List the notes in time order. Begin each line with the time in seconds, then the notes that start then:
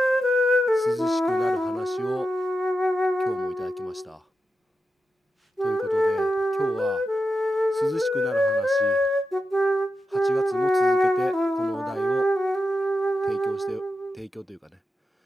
Already playing: C5
0.22 B4
0.68 A4
0.98 E4
1.28 F#4
1.56 E4
1.77 F#4
1.98 G4
2.16 F#4
5.58 G4
5.80 B4
5.86 A4
6.18 G4
6.78 B4
7.07 A4
8.02 B4
8.31 C#5
8.62 C#5
9.31 F#4
9.51 G4
10.12 G4
10.45 G4
10.51 F#4
11.33 E4
11.74 D4
11.94 G4
12.36 F#4
12.55 G4